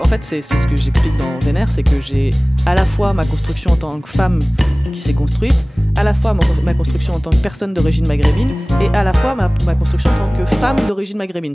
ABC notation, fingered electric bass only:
X:1
M:4/4
L:1/16
Q:"Swing 16ths" 1/4=66
K:Bbm
V:1 name="Fingered electric bass" clef=bass
z2 B,,,2 A,,, z B,,,2 z A,,, C,,2 A,,,4 | z2 B,,,2 D,, z B,,,2 z A,,, C,,2 C,,4 | z2 B,,,2 A,,, z B,,,2 z A,,, C,,2 A,,,4 |]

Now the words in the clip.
que, en fait, c'est ce que j'explique dans Vénère, c'est que j'ai à la fois ma construction en tant que femme qui s'est construite, à la fois ma, con- ma construction en tant que personne d'origine maghrébine, et à la fois ma, ma construction en tant que femme d'origine maghrébine.